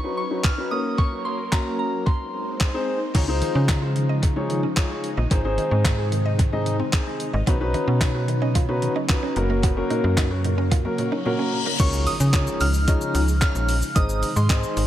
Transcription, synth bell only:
Already playing: C#6
0.17 C#6
0.44 F6
0.71 D#6
0.98 C#6
1.25 C6
1.52 A#5
1.79 A#5
2.06 C6
11.80 C#6
12.07 D#6
12.61 F6
13.42 F6
13.96 D#6
14.36 C6

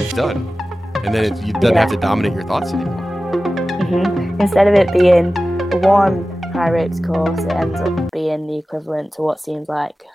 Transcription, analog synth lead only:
0.12 C4
1.55 C4
2.02 C4
3.45 C4
3.93 F4
5.36 F4
5.83 G#4
7.26 E4
7.74 F4

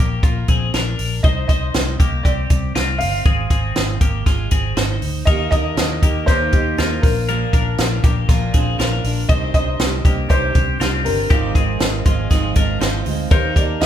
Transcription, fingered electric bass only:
Already playing: A#1
0.23 A#1
0.49 A#1
0.74 A#1
0.99 A#1
1.24 C2
1.49 C2
1.75 C2
2.00 C2
2.25 C2
2.51 C2
2.75 C2
3.01 G1
3.26 G#1
3.50 G#1
3.77 G#1
4.01 G#1
4.26 G#1
4.52 G#1
4.77 G#1
5.02 D2
5.27 D#2
5.52 D#2
5.78 D#2
6.03 D#2
6.28 D#2
6.53 D#2
6.78 D#2
7.03 A#1
7.53 A#1
7.79 A#1
8.04 A#1
8.29 A#1
8.54 A#1
8.79 A#1
9.04 A#1
9.30 C2
9.54 C2
9.79 C2
10.05 C2
10.30 C2
10.56 C2
10.80 C2
11.06 G1
11.31 G#1
11.55 G#1
11.81 G#1
12.06 G#1
12.31 G#1
12.56 G#1
12.81 G#1
13.06 D2
13.31 D#2
13.56 D#2
13.82 D#2

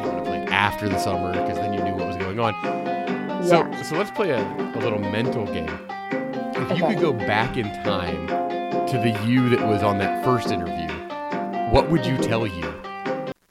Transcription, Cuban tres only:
Already playing: D#4
0.26 F4
0.69 D#4
1.12 G#4
1.56 F4
1.99 C5
2.42 G#4
2.86 B3
3.07 B3
3.29 D4
3.72 G4
4.16 D4
4.59 G4
5.03 D#4
5.46 C5
5.89 G4
6.33 C4
6.55 C4
6.76 F4
7.20 G4
7.63 F4
8.07 G#4
8.50 F4
8.93 C5
9.37 G#4
9.80 B3
10.01 B3
10.23 D4
10.66 F4
11.10 D4
11.53 G4
11.97 D#4
12.40 C5
12.84 G4
13.27 C4

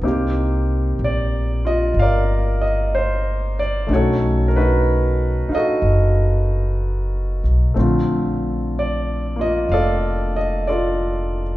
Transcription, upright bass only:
0.01 C2
0.99 A#1
1.94 G1
3.89 B1
5.49 muted upright bass stroke
5.82 F#1
7.44 B1
7.77 A#1
9.69 F1

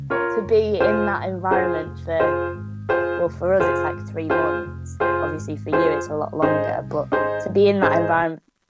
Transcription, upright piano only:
0.10 F4 A#4 C#5
0.80 F4 G#4 C5
1.51 F4 G#4 C5
2.20 F4 G#4 C5
2.89 F4 G#4 C5
3.60 F4 G#4 C5
4.30 F4 G#4 C5
5.00 F4 G#4 C5
5.72 F4 G#4 C5
6.42 D#4 G#4 C5
7.12 D#4 G#4 C5
7.82 D#4 G#4 C5

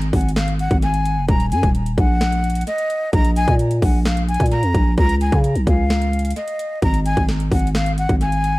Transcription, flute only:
0.14 F#5
0.36 F5
0.60 F#5
0.83 G#5
1.28 A#5
1.51 G#5
1.98 F#5
2.67 D#5
3.13 A#5
3.36 G#5
3.82 F#5
4.06 F5
4.28 G#5
4.51 A#5
4.97 A#5
5.21 G#5
5.67 F5
6.36 D#5
6.83 A#5
7.05 G#5
7.52 F#5
7.75 F5
7.98 F#5
8.21 G#5

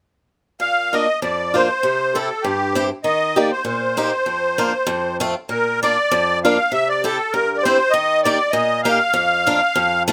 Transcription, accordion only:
0.61 F5
0.94 D#5
1.22 D5
1.55 C5
2.14 A4
2.42 G4
3.04 D#5
3.37 D5
3.51 C5
3.67 C5
5.50 A#4
5.83 D5
6.44 F5
6.73 E5
6.89 D5
7.05 A4
7.32 A#4
7.57 D5
7.63 C5
7.91 D#5
8.23 D5
8.50 D#5
8.83 F5

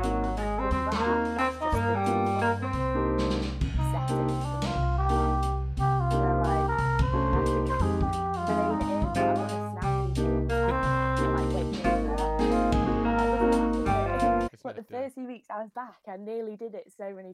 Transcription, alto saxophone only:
Already playing: F#3
0.37 G#3
0.58 C4
0.72 C4
0.92 A#3
1.38 C4
1.61 D#4
1.74 A#3
1.94 G3
2.41 A#3
2.62 C4
9.16 F3
9.36 G#3
9.82 G3
10.49 A#3
10.70 C4
11.84 F3
12.04 D#3
12.51 F3
12.71 G#3
13.04 A#3
13.85 G3
14.05 F3

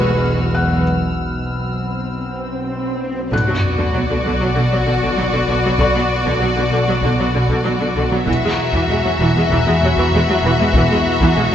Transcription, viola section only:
Already playing: G#3
3.32 D3
3.48 F#3
3.78 D3
3.93 F#3
4.10 D3
4.25 D3
4.41 F#3
4.56 D3
4.71 F#3
4.86 D3
5.03 D3
5.16 F#3
5.33 D3
5.48 D3
5.65 F#3
5.79 D3
5.95 F#3
6.26 D3
6.41 F#3
6.56 D3
6.72 D3
6.87 F#3
7.03 D3
7.18 F#3
7.34 D3
7.50 D3
7.64 F#3
7.80 D3
7.96 D3
8.11 F#3
8.26 E3
8.44 G#3
8.75 E3
8.91 G#3
9.05 F#3
9.21 E3
9.37 G#3
9.51 E3
9.67 G#3
9.84 F#3
9.99 E3
10.14 G#3
10.29 F#3
10.45 E3
10.60 G#3
10.76 E3
10.91 G#3
11.22 E3
11.37 G#3

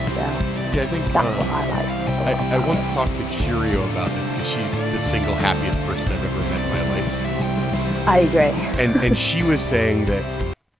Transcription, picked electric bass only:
0.07 C2
0.40 C2
0.73 C2
1.07 C2
1.41 C2
1.74 C2
2.08 C2
2.41 C2
2.73 C2
3.40 D2
3.73 A2
4.06 C3
4.73 A2
5.06 D2
5.39 D2
5.73 D2
6.06 C2
6.40 C2
6.73 C2
7.05 C2
7.40 C2
7.72 C2
8.06 C2
8.74 C2
9.07 A2
9.40 C2
9.74 F2
10.07 C2
10.41 F2

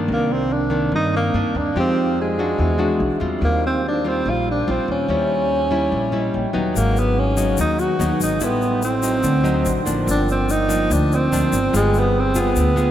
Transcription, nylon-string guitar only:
Already playing: D#3 A#3 D4
0.08 C3
0.70 D#3 A#3 D4
0.92 G2
1.35 D#3 A#3 D4
1.76 F3 G#3 D#4 G4
2.39 G#3 D4 F#4
2.58 E3
2.78 G#3 D4 F#4
3.20 G3 C4 F4
3.41 D#3
4.05 G3 C4 F4
4.26 A#2
4.68 G3 C4 F4
5.10 D#3 G3 C#4 E4
5.71 G3 C#4 E4
5.93 A#2
6.12 G3 C#4 E4
6.53 F#3 B3 D#4
6.74 G#2
7.37 F#3 B3 D#4
7.57 D#3
7.99 F#3 B3 D#4
8.41 A2 G3 E4
9.03 F#3 C4 D#4
9.23 D3
9.44 F#3 C4 D#4
9.85 F3 A#3 D4
10.07 G2
10.68 F3 A#3 D4
10.90 D3
11.32 F3 A#3 D4
11.73 G3 B3 F4 G#4
12.35 B3 F4 G#4
12.56 D3
12.76 B3 F4 G#4

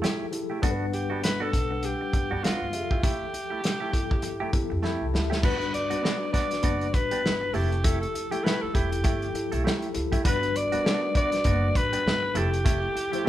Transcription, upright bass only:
0.63 G1
1.54 B1
2.14 G1
2.31 G2
2.44 muted upright bass stroke
2.62 G1
2.74 F1
3.94 G1
4.54 G1
4.71 F2
5.01 C2
5.14 D2
5.44 G1
5.92 muted upright bass stroke
6.64 F#1
6.94 A1
7.25 G1
7.55 F1
8.63 muted upright bass stroke
8.75 E1
9.05 G1
9.53 B1
9.96 D2
10.26 G1
10.74 muted upright bass stroke
11.46 F#1
11.76 A1
12.06 G1
12.36 F1

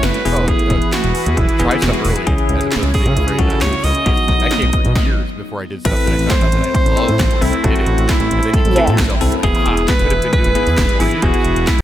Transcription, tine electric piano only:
Already playing: A3 C#4 E4
0.25 B3 E4 G#4
1.60 B3 E4 G#4
2.27 C#4 E4 G#4
3.39 C#4 E4 F#4
4.06 B3 D#4 F#4
5.85 C4 E4 A4
6.97 C4 E4 A4
7.41 C4 E4 A4
7.64 C4 E4 A4
8.76 C4 E4 A4
9.21 C4 E4 A4
9.43 B3 E4 G#4
10.55 B3 E4 G#4
11.00 B3 E4 G#4
11.23 B3 E4 G#4

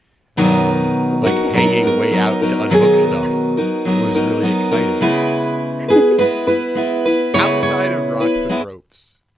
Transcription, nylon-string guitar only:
1.26 F#4
1.57 A#4
1.87 A#4
2.74 G#4
3.04 F#4
5.90 G#4
6.19 B4
6.47 B4
7.34 C#5
7.63 C#5

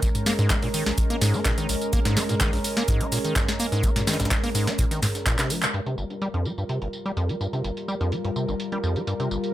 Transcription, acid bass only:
0.03 A#1
0.26 A#3
0.39 G#2
0.50 A#3
0.63 A#2
0.74 D#3
0.86 A#1
1.10 A#3
1.22 G#2
1.34 A#3
1.45 A#2
1.58 D#3
1.69 A#1
1.93 A#3
2.06 G#2
2.17 A#3
2.29 A#2
2.41 D#3
2.53 A#1
2.77 A#3
2.88 G#2
3.01 A#3
3.12 A#2
3.25 D#3
3.36 A#1
3.60 A#3
3.72 G#2
3.83 A#3
3.96 A#2
4.07 D#3
4.20 A#1
4.44 A#3
4.55 G#2
4.67 A#3
4.79 A#2
4.91 D#3
5.02 G#2
5.26 A#2
5.39 C3
5.50 F3
5.63 A#2
5.74 G2
5.86 C3
5.98 G1
6.22 G3
6.34 F2
6.46 G3
6.58 G2
6.69 C3
6.82 G1
7.06 G3
7.17 F2
7.29 G3
7.41 G2
7.53 C3
7.64 G1
7.88 G3
8.01 F2
8.12 G3
8.25 G2
8.36 C3
8.49 G1
8.72 G3
8.84 F2
8.96 G3
9.07 G2
9.20 C3
9.31 G1

